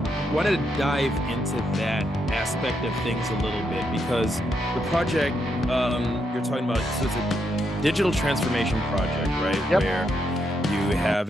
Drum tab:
CC |----------------|----------------|----------------|x---------------|
RD |----------------|----------------|----------------|--x-x-x-x-x-x-x-|
SD |------------o---|------------o---|----o-----------|----o-------oo--|
T2 |---------------o|---------------o|----o-----------|----------------|
FT |o--o-o--o--o--o-|o--o-o--o--o--o-|o--o-o--o-oo----|----------------|
BD |o-------o-------|o-------o-------|o-------o-------|o-o-------o---o-|

CC |----------------|
RD |x-x-x-x-x-x-x-x-|
SD |----o-------oo--|
T2 |----------------|
FT |----------------|
BD |o-o---o-o-----o-|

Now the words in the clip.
wanted to dive into that aspect of things a little bit because the project um, you're talking about, so it's a digital transformation project, right? Yep. Where you have